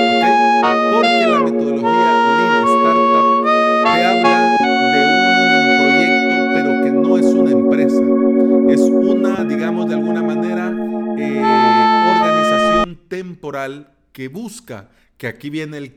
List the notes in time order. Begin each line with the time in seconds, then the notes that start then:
Already playing: A#3 F4 G#4 C#5 F5
0.23 G#5
0.63 F#4 A#4 D#5
1.03 F5
1.84 A#4
2.64 C#5
3.45 D#5
3.85 A4 C#5 F5
4.24 C#5 F5 G#5
4.60 A#3 C#4 F#4 C#5
4.64 F#5
9.38 A3 F4 D#5 G#5
11.42 A4
12.23 D#5